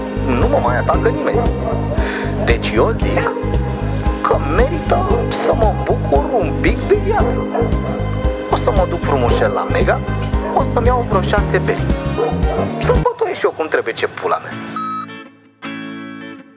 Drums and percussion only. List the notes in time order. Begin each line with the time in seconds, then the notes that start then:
0.06 closed hi-hat, shaker
0.17 open hi-hat
0.30 closed hi-hat, shaker
0.42 kick, snare, clap, shaker
0.57 closed hi-hat, shaker
0.68 open hi-hat, shaker
0.83 closed hi-hat, shaker
0.94 kick, closed hi-hat, shaker
1.07 closed hi-hat, shaker
1.21 open hi-hat
1.35 closed hi-hat, shaker
1.46 kick, snare, clap, shaker
1.61 closed hi-hat, shaker
1.72 open hi-hat
1.86 closed hi-hat, shaker
1.97 kick, closed hi-hat, shaker
2.12 closed hi-hat, shaker
2.23 open hi-hat
2.37 closed hi-hat, shaker
2.50 kick, snare, clap, shaker
2.64 closed hi-hat, shaker
2.76 open hi-hat, shaker
2.91 closed hi-hat, shaker
3.01 kick, closed hi-hat, shaker
3.16 closed hi-hat, shaker
3.29 open hi-hat
3.43 closed hi-hat, shaker
3.54 kick, snare, clap, shaker
3.68 closed hi-hat, shaker
3.81 snare, open hi-hat
3.95 closed hi-hat, shaker
4.05 kick, closed hi-hat, shaker
4.21 closed hi-hat, shaker
4.33 open hi-hat
4.47 closed hi-hat, shaker
4.58 kick, snare, clap, shaker
4.72 closed hi-hat, shaker
4.85 open hi-hat, shaker
4.99 closed hi-hat, shaker
5.10 kick, closed hi-hat, shaker
5.24 closed hi-hat, shaker
5.38 open hi-hat
5.51 closed hi-hat, shaker
5.62 kick, snare, clap, shaker
5.77 closed hi-hat, shaker
5.90 open hi-hat
6.04 closed hi-hat, shaker
6.15 kick, closed hi-hat, shaker
6.31 closed hi-hat, shaker
6.42 open hi-hat
6.56 closed hi-hat, shaker
6.67 kick, snare, clap, shaker
6.83 closed hi-hat, shaker
6.95 open hi-hat, shaker
7.10 closed hi-hat, shaker
7.20 kick, closed hi-hat, shaker
7.34 closed hi-hat, shaker
7.47 open hi-hat
7.61 closed hi-hat, shaker
7.72 kick, snare, clap, shaker
7.86 closed hi-hat, shaker
7.98 snare, open hi-hat
8.13 closed hi-hat, shaker
8.24 kick, closed hi-hat, shaker
8.39 closed hi-hat, shaker
8.51 open hi-hat
8.65 closed hi-hat, shaker
8.76 kick, snare, clap, shaker
8.91 closed hi-hat, shaker
9.03 open hi-hat, shaker
9.17 closed hi-hat, shaker
9.29 kick, closed hi-hat, shaker
9.43 closed hi-hat, shaker
9.57 open hi-hat
9.69 closed hi-hat, shaker
9.81 kick, snare, clap, shaker
9.95 closed hi-hat, shaker
10.08 open hi-hat
10.22 closed hi-hat, shaker
10.33 kick, closed hi-hat, shaker
10.49 closed hi-hat, shaker
10.61 open hi-hat
10.74 closed hi-hat, shaker
10.85 kick, snare, shaker
11.00 shaker
11.13 snare, shaker
11.27 snare, shaker
11.37 kick, crash, shaker
11.52 closed hi-hat, shaker
11.63 open hi-hat, shaker
11.79 closed hi-hat, shaker
11.90 kick, snare, clap, shaker
12.04 closed hi-hat, shaker
12.16 open hi-hat
12.31 closed hi-hat, shaker
12.42 kick, closed hi-hat, shaker
12.58 closed hi-hat, shaker
12.69 open hi-hat, shaker
12.83 closed hi-hat, shaker
12.95 kick, snare, clap, shaker